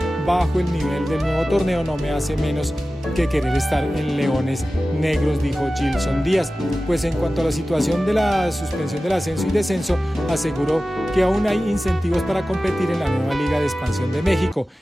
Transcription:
Already playing: A4
0.00 E2 E3 A3 D4 G4 B4, snare, ride
0.27 kick
0.40 D2, hi-hat pedal, ride
0.54 snare
0.67 snare, ride
0.79 C#2 D3 G3 C#4 F#4 A4 B4, hi-hat pedal, ride
1.06 D5, ride
1.19 B1 E5, ride
1.46 E3 A3 D4 G4 B4
1.59 E1, hi-hat pedal, ride
1.85 ride
1.98 G1 E3 A3 D4 G4 A4, ride
2.38 D2 E3 A3 D4 G4 B4, snare, ride
2.64 kick, ride
2.77 C#2, hi-hat pedal, ride
3.03 F#3 B3 E4 A4 C#5, ride
3.16 B1 D5, hi-hat pedal, ride
3.42 F#5, ride
3.55 D2 G5, ride
3.82 E3 A3 D4 G4 B4
3.94 E2, snare, hi-hat pedal
4.08 snare
4.21 D3 G3 C#4 F#4 A4, snare
4.33 F#2, snare
4.59 kick, crash
4.73 E2 E3 A3 D4 G4 B4
5.13 D2 E3 A3 D4 G4 C#5, snare, hi-hat pedal, ride
5.39 kick, ride
5.52 C#2 F#5, hi-hat pedal, ride
5.79 G5, snare, ride
5.92 B1 G3 C#4 F#4 B4 D5 E5, ride
6.31 A1, hi-hat pedal, ride
6.59 D3 G3 C#4 F#4 A4, snare
6.71 G1, snare, hi-hat pedal, ride
6.98 kick, ride
7.11 B1 E3 A3 D4 G4 B4, ride
7.38 snare
7.50 D2, hi-hat pedal, ride
7.78 D3 G3 C#4 F#4 A4, snare
7.91 C#2 D5, hi-hat pedal, ride
8.18 F#5, ride
8.31 D2 G5, ride
8.70 G2 F#3 B3 E4 A4 C#5, hi-hat pedal, ride
8.96 muted upright bass stroke, ride
9.09 F#2, ride
9.37 D3 G3 C#4 F#4 A4
9.49 E2, ride
9.76 snare
9.89 D2 G4, hi-hat pedal, ride
10.15 E3 A3 D4 F#4 G4 B4, snare, ride
10.28 B1 E4, hi-hat pedal, ride
10.55 F#4, ride
10.68 G1, ride
10.96 E3 A3 D4 G4 B4
11.08 A1, ride
11.21 snare
11.34 snare, ride
11.48 B1 E3 A3 D4 G4 B4, hi-hat pedal, ride
11.74 kick
11.86 E2 F#4, ride
12.12 B3 E4, kick, ride
12.16 F#3 E4 A4 C#5
12.26 D2, hi-hat pedal
12.52 G4, ride
12.67 F#2 E3 A3 D4 G4 B4, hi-hat pedal, ride
12.80 snare
12.93 snare, ride
13.05 G2 E3 A3 D4 G4 A4 B4, ride
13.30 B4, muted upright bass stroke
13.46 E2, ride
13.86 F#2 E3 A3 D4 G4 B4, hi-hat pedal, ride
14.13 snare, ride
14.25 E2 E3 A3 D4 G4 A4 B4, ride

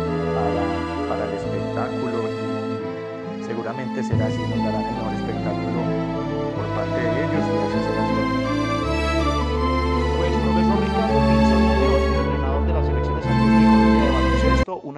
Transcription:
Already playing: E2 E4 A4
0.09 E3 D4 G#4 F5 B5
0.53 D4 E4
0.98 F4 G#4 B4
1.44 A1 A2 C4 A4 E5 A5
1.91 C4
2.35 E4
2.79 E3 E4 A4 E5
3.23 G#3 G#4 C5 G#5
3.68 A3 A4 A5
4.10 A1 A2 B3 C4 E4 B4 B5
4.53 A3 C4 A4 A5
4.94 G3 E4 G4 G5
5.35 F3 F4 A4 F5
5.76 E3 E4 C5 E5
6.15 D3 D4 A4 D5
6.54 G#1 G#2 E3 D4 E4 B4 E5
6.96 D4
7.35 G#3 E4 G#4 B4 G#5
7.72 A1 A2 A3 C4 A4 C5 A5
8.09 C4 C5 C6
8.46 D4 E4 A4 D5 D6
8.84 D2 D3 A3 E4 F4 A4 E5 E6
9.22 A3 D4 D5 D6
9.41 B3 B4 B5
9.57 C4 F4 C5 C6
9.96 B3 A4 B4 B5
10.33 A3 F4 A4 A5
10.70 G3 G4 A4 G5
11.08 C#2 C#3 A3 G4 A4 C#5 A5
11.44 A3
11.79 C#4 G4 A4 C#5 C#6
12.15 D2 D3 F4 B4
12.52 A3 A4
12.88 F4 A4 B4
13.22 C2 C3 A3 E4 A4 C5 A5
13.61 C4
13.99 B3 E4 B4 B5
14.38 A3 C4 E4 A4 C5 C6

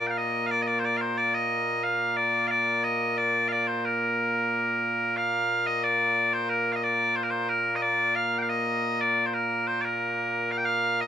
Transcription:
Already playing: A#2 A#3
0.07 F5 G5
0.18 D#5
0.47 F5
0.51 D5
0.62 D#5
0.67 D5
0.79 C5
0.85 D5
0.97 C5 F5
1.18 D5
1.34 D#5
1.84 F5
2.17 D5
2.47 D5 F5
2.84 D#5
3.17 D5
3.48 F5
3.52 D5
3.67 C5
3.85 A#4
5.17 F5
5.67 D#5
5.83 D5
6.33 C5
6.49 A#4
6.72 D#5 F5
6.83 D5
7.16 C5
7.23 A#4
7.30 C5
7.49 A#4
7.75 D#5
7.82 D5
8.15 F5
8.38 F5 G5
8.49 D#5
9.01 D5
9.26 C5
9.34 A#4
9.67 C5
9.81 A#4 D5
10.51 F5
10.58 G5
10.65 F5
11.01 D#5

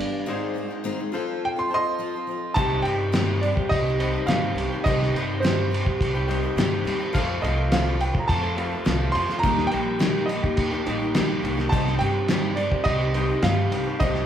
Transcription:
Already playing: G2 D3 G3 B3 D4 G4 D5
0.00 G3 B3 D4 G4, ride
0.27 G#2 D#3 G#3 C4 D#4 G#4 C5
0.54 G#3 C4 D#4 G#4
0.68 G#3 C4 D#4 G#4
0.84 G#2 D#3 G#3 C4 D#4 G#4
0.98 G#3 C4 D#4 G#4
1.12 F3 C4 F4 A4 C5
1.45 G5
1.56 C4 F4 A4 C6
1.69 F3 C4 F4 A4 C5
1.73 A4 D#5 C6
1.85 F4 A4
1.99 F3 C4 F4 A4
2.13 C4 F4 A4
2.27 F3 C4 F4
2.31 A4
2.54 C2 C3 D#3 G3 C4 D#4 G4 C5 D#5 A5, kick, crash
2.70 G3 C4 G4
2.82 G2 D#3 G3 G5, crash
2.87 C4 D#4 G4
3.13 C3 D#3 G3 C4 D#4 G4, snare, crash
3.41 G3 C4 D#4 G4 D5, muted clean electric guitar stroke, crash
3.55 G3 C4 G4, kick
3.69 C2 D#5, kick, crash
3.83 G3 C4 G4
3.88 C4 D#4
3.99 D#3 G3 C4 D#4 G4 C5 D#5, crash
4.04 G4
4.13 C4 D#4 G4
4.27 G2 C3 D#3 G3 C4 D#4 G4 F5, snare, crash
4.42 G3 C4 G4
4.55 C2 D#3 G3 C4 D#4 G4, crash
4.70 G3 C4 D#4 G4
4.75 C4
4.84 C2 C3 D#3 G3 C4 D#4 G4 C5 D#5, kick, crash
4.99 G3 C4 G4, snare
5.13 G2 D#3 G3 C4 G4, crash
5.17 D#4
5.40 C3 D#3 G3 C5
5.44 C4 D#4 G4, snare, crash
5.70 G3 C4 D#4, muted clean electric guitar stroke
5.74 G4, crash
5.84 G3 C4 G4, kick
6.00 C2, kick, crash
6.13 G3 C4 D#4 G4
6.18 C4
6.26 D#3 G3 C4 D#4 G4 C5 D#5
6.31 D#4 G4, crash
6.43 C4 D#4 G4
6.56 G2 C3 D#3 G3 C4 D#4 G4, snare, crash
6.71 G3 C4 G4
6.84 D#2 D#3 G3 C4 D#4 G4, crash
7.00 G3 C4 D#4 G4
7.13 F2 C3 F3 A3 C4 F4 A4 C5 F5, kick, crash
7.28 F3 A3 C4 F4
7.41 C2 F3 A3 C4 F4 D#5, crash
7.47 A4
7.71 F2 C3 F3 A3 C4 F4 A4 F5, snare, crash
7.99 F3 C4 F4 A4 G5, muted clean electric guitar stroke, crash
8.13 F3 A3 C4 F4, kick
8.19 A#5
8.28 F2 A5, kick, crash
8.41 F3 A3 C4 F4 A4
8.46 C4
8.56 F3 A3 C4 F4 A4 C5 F5, crash
8.72 C4 F4 A4
8.85 C2 F2 C3 F3 A3 C4 F4 A4, snare, crash
9.00 F3 A3 C4 F4
9.12 F2 F3 A3 C4 F4 C6, crash
9.18 A4
9.28 F3 A3 C4 F4 A4, snare
9.39 D#2 D#3 A#5
9.43 G3 A#3 D#4 G4 A#4 D#5, kick, crash
9.57 A#3 D#4 G4, snare
9.67 D#3 G3 G5
9.71 A#1 A#3 D#4 G4, crash
10.00 D#3 G3 A#3 D#4 G4, snare, crash
10.26 G3 D#5, muted clean electric guitar stroke, crash
10.30 A#3 D#4 G4
10.43 A#3 D#4 G4, kick
10.57 D#2, kick, crash
10.71 A#3 D#4 G4
10.85 A1 D#3 G3 A#3 D#4 G4 A#4 D#5, crash
11.00 D#4 G4
11.04 A#3
11.15 A#1 D#3 G3 A#3 D#4 G4, snare, crash
11.29 A#3 D#4 G4
11.42 C2 D#3 G3 A#3 D#4 G4, crash
11.57 A#3 D#4 G4, snare
11.69 C2 C3 D#3 G3 C4 D#4 G4 C5 D#5 A5, kick, crash
11.86 G3 C4 G4, snare
11.99 G2 D#3 G3 C4 D#4 G4 G5, crash
12.28 C3 D#3 G3 C4 D#4 G4, snare, crash
12.55 G3 C4 D5, muted clean electric guitar stroke, crash
12.60 D#4 G4
12.71 G3 C4 G4, kick
12.84 C2 D#5, kick, crash
12.98 G3 C4 G4
13.03 C4 D#4
13.13 D#3 G3 C4 D#4 G4 C5 D#5, crash
13.17 D#4
13.29 C4 D#4 G4
13.42 G2 C3 D#3 G3 C4 D#4 G4 F5, snare, crash
13.58 G3 C4 G4
13.71 C2 D#3 G3 C4 D#4 G4, crash
13.86 G3 C4 D#4 G4
14.00 C2 C3 D#3 G3 C4 D#4 G4 C5 D#5, kick, crash
14.15 G3 C4 G4, snare

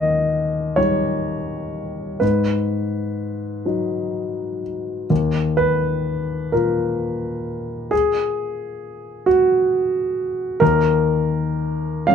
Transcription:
Already playing: D#2 D#5
0.76 G3 D#4 C#5
2.20 G#2 B4
3.66 F#3 D#4
5.10 D#2
5.57 B4
6.52 A#2 A#4
7.91 G#4
9.26 F#4
10.60 D#2 A#4
12.07 G3 C#4 F5

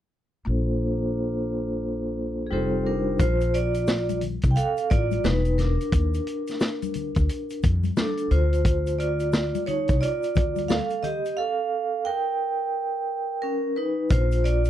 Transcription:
0.45 A#1 A#3 D4 F4 A4
0.49 C5
2.47 G#4
2.51 F1 G3 C4 D#4 F4 G4 A4 C5
2.86 D4 A#4
3.20 A#1 F4 C5, kick, closed hi-hat, shaker
3.41 closed hi-hat, shaker
3.54 F4 D5, closed hi-hat, shaker
3.74 closed hi-hat, shaker
3.87 snare, shaker
4.09 closed hi-hat, high conga, shaker
4.21 closed hi-hat, low conga, shaker
4.42 C2, kick, closed hi-hat, shaker
4.51 G5
4.56 A4 F5, closed hi-hat, shaker
4.77 closed hi-hat, shaker
4.90 A1 F4 D5, kick, closed hi-hat, low conga, shaker
5.11 closed hi-hat, high conga, shaker
5.24 E1 D#4 B4, snare, high conga, shaker
5.45 closed hi-hat, shaker
5.58 D4 A#4, snare, closed hi-hat, low conga, shaker
5.81 closed hi-hat, shaker
5.92 D#2, kick, closed hi-hat, shaker
6.14 closed hi-hat, shaker
6.27 closed hi-hat, shaker
6.47 snare, closed hi-hat, shaker
6.60 snare, shaker
6.82 closed hi-hat, high conga, shaker
6.94 closed hi-hat, low conga, shaker
7.15 D2, kick, closed hi-hat, shaker
7.29 closed hi-hat, shaker
7.50 closed hi-hat, shaker
7.63 F2, kick, closed hi-hat, low conga, shaker
7.84 closed hi-hat, high conga, shaker
7.97 D4 A4, snare, high conga, shaker
8.17 closed hi-hat, shaker
8.31 D2 F4 C5, closed hi-hat, low conga, shaker
8.53 closed hi-hat, shaker
8.65 kick, closed hi-hat, shaker
8.87 closed hi-hat, shaker
8.99 F4 D5, closed hi-hat, shaker
9.20 closed hi-hat, shaker
9.33 snare, shaker
9.55 closed hi-hat, high conga, shaker
9.66 D#4 C#5, closed hi-hat, low conga, shaker
9.88 C2, kick, closed hi-hat, shaker
10.01 F4 D5, closed hi-hat, shaker
10.23 closed hi-hat, shaker
10.35 D2, kick, closed hi-hat, low conga, shaker
10.56 closed hi-hat, high conga, shaker
10.68 A4 F5, snare, high conga, shaker
10.90 closed hi-hat, shaker
11.03 G4 D#5, closed hi-hat, low conga, shaker
11.25 closed hi-hat, shaker
11.37 A4 F5
12.05 A#4 G5
13.42 C#4 A#4
13.76 D#4 B4
14.10 A#1 F4 C5, kick, closed hi-hat, shaker
14.31 closed hi-hat, shaker
14.44 F4 D5, closed hi-hat, shaker
14.65 closed hi-hat, shaker

